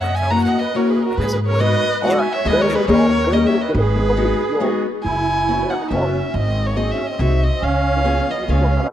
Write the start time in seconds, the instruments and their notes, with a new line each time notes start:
Already playing: upright bass F#2
0.00 accordion D#5, violin F#5
0.15 accordion E5, violin G#5
0.30 steel-string acoustic guitar A#3 C#4 E4 F#4, accordion F#5, violin A#5
0.45 accordion D#5, violin F#5
0.59 accordion B4, violin D#5
0.75 steel-string acoustic guitar A#3 C#4 E4 F#4, accordion A#4, violin C#5
0.89 accordion G#4, violin B4
1.03 accordion F#4, violin A#4
1.17 upright bass G#2, accordion G#4, violin B4
1.33 accordion G#4, violin B4
1.46 accordion A#4, violin C#5
1.60 steel-string acoustic guitar G#3 B3 D#4 F#4, accordion B4, violin D#5
2.03 steel-string acoustic guitar G#3 B3 D#4 F#4, accordion D#5, violin F#5
2.19 accordion E5, violin G#5
2.33 accordion C#5, violin E5
2.45 upright bass D#2, steel-string acoustic guitar G#3 B3 D#4 G#4, violin D#5
2.50 accordion B4
2.61 accordion A#4, violin C#5
2.75 accordion G#4, violin B4
2.88 upright bass D#2, steel-string acoustic guitar A#3 C#4 D#4 G4, accordion A#4, violin C#5
3.32 steel-string acoustic guitar A#3 C#4 D#4 G4, accordion A#4, violin D#5
3.47 accordion C#5, violin E5
3.60 accordion B4, violin D#5
3.75 upright bass G#1, accordion G#4, violin B4
4.17 steel-string acoustic guitar G#3 B3 D#4 F#4
4.60 steel-string acoustic guitar G#3 B3 D#4 F#4
5.03 upright bass F#1, accordion E4, violin G#5
5.48 steel-string acoustic guitar B3 C#4 E4 F#4
5.70 accordion D#4, violin F#5
5.91 upright bass F#1, steel-string acoustic guitar B3 C#4 E4 F#4, accordion C#4, violin E5
6.29 accordion C#4, violin E5
6.34 upright bass G#1, accordion C4, violin D#5
6.66 accordion A#3, violin C#5
6.76 steel-string acoustic guitar C4 D#4 F#4 G#4, accordion C4, violin D#5
6.91 accordion C#4, violin E5
7.07 accordion C4, violin D#5
7.19 upright bass C2, steel-string acoustic guitar C4 D#4 F#4 G#4, accordion C4, violin E5
7.43 accordion C4, violin D#5
7.61 upright bass C#2, accordion C#4, violin F5
8.04 steel-string acoustic guitar B3 C#4 F4 G#4
8.28 accordion B3, violin D#5
8.48 upright bass C#2, steel-string acoustic guitar B3 C#4 F4 G#4, accordion C#4, violin F5